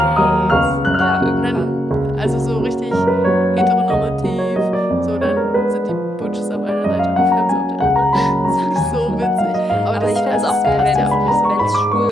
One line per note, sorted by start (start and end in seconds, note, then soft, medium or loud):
0.00 0.18 D#2 medium
0.00 0.16 F5 medium
0.00 0.16 A#5 medium
0.00 0.18 F6 loud
0.16 0.49 F#3 soft
0.16 0.49 A#3 soft
0.16 0.49 F#4 medium
0.16 0.50 D#5 medium
0.16 0.50 A#5 medium
0.16 0.52 D#6 medium
0.50 0.85 C#2 medium
0.50 0.83 C#3 soft
0.50 0.83 B3 soft
0.50 0.83 G#4 soft
0.50 0.83 F5 medium
0.50 0.84 C#6 medium
0.50 0.85 F6 medium
0.85 1.20 F#2 medium
0.85 0.93 F#6 loud
0.94 1.02 F6 medium
0.99 2.55 F#5 medium
0.99 2.55 C#6 medium
0.99 2.59 F#6 medium
1.21 1.52 C#3 soft
1.21 1.53 A#3 soft
1.21 1.53 F#4 soft
1.56 1.87 C#3 soft
1.56 1.88 A#3 soft
1.56 1.88 F#4 soft
1.91 2.24 C#2 medium
2.25 2.56 C#3 soft
2.25 2.56 A#3 soft
2.25 2.56 F#4 soft
2.60 2.90 C#3 soft
2.60 2.90 A#3 soft
2.60 2.90 F#4 soft
2.91 3.25 F#2 medium
2.91 3.08 A#4 medium
3.07 3.25 B4 medium
3.25 3.56 F#3 soft
3.25 3.56 A#3 soft
3.25 3.56 F#4 soft
3.25 3.58 C#5 medium
3.58 3.88 F#3 soft
3.58 3.89 A#3 soft
3.58 3.89 F#4 soft
3.58 3.91 F#5 medium
3.90 4.23 C#2 medium
3.90 4.40 D#5 medium
4.23 4.54 F#3 soft
4.23 4.54 A#3 soft
4.23 4.54 F#4 soft
4.38 4.57 C#5 medium
4.56 4.87 F#3 soft
4.56 4.87 A#3 soft
4.56 4.88 F#4 soft
4.56 4.74 D#5 medium
4.73 5.22 D5 medium
4.90 5.22 F2 medium
5.21 5.53 G#3 soft
5.21 5.53 B3 soft
5.21 5.53 D4 soft
5.21 5.38 C#5 medium
5.37 5.55 A#4 medium
5.54 5.85 G#3 soft
5.54 5.85 B3 soft
5.54 5.85 D4 soft
5.54 6.69 B4 medium
5.89 6.20 F3 soft
6.20 6.50 G#3 soft
6.20 6.51 B3 soft
6.20 6.51 D4 soft
6.54 6.83 G#3 soft
6.54 6.83 B3 soft
6.54 6.83 D4 soft
6.69 6.85 D5 medium
6.84 7.16 F#2 soft
6.84 7.00 D#5 medium
6.99 7.16 F5 medium
7.16 7.47 F#3 soft
7.16 7.48 A#3 soft
7.16 7.48 C#4 soft
7.16 7.33 F#5 medium
7.32 7.49 A#5 medium
7.49 7.79 F#3 soft
7.49 7.79 A#3 soft
7.49 7.79 C#4 soft
7.49 7.81 G#5 medium
7.80 8.13 C#2 medium
7.80 7.97 F#5 medium
7.96 8.13 A#5 medium
8.13 8.44 F#3 soft
8.13 8.44 A#3 soft
8.13 8.44 C#4 soft
8.13 8.46 B5 medium
8.45 8.75 F#3 soft
8.45 8.75 A#3 soft
8.45 8.75 C#4 soft
8.45 8.77 A#5 medium
8.76 9.08 D#2 medium
8.76 9.23 G#5 medium
9.08 9.37 F#3 soft
9.08 9.38 A#3 soft
9.08 9.38 D#4 soft
9.22 9.40 F#5 medium
9.38 9.69 F#3 soft
9.38 9.69 A#3 soft
9.38 9.69 D#4 soft
9.38 9.56 F5 medium
9.54 9.71 D#5 medium
9.70 10.01 G#2 medium
9.70 10.01 F5 medium
10.01 10.31 G#3 soft
10.01 10.31 B3 soft
10.01 10.32 D#4 soft
10.01 10.18 D#5 medium
10.16 10.33 F5 medium
10.33 10.63 G#3 soft
10.33 10.63 B3 soft
10.33 10.64 D#4 soft
10.33 10.50 G#5 medium
10.49 10.66 F#5 medium
10.65 10.97 C#2 medium
10.65 10.81 F5 medium
10.80 10.96 F#5 medium
10.95 11.26 G#3 soft
10.95 11.26 B3 soft
10.95 11.27 D4 soft
10.95 11.12 G#5 medium
11.11 11.28 B5 medium
11.28 11.58 G#3 soft
11.28 11.58 B3 soft
11.28 11.58 D4 soft
11.28 11.45 A#5 medium
11.45 11.60 C#6 medium
11.59 11.91 G#2 medium
11.59 11.75 B5 loud
11.74 11.91 D6 medium
11.91 12.10 G#3 soft
11.91 12.10 B3 soft
11.91 12.10 D4 soft
11.91 12.10 C#6 medium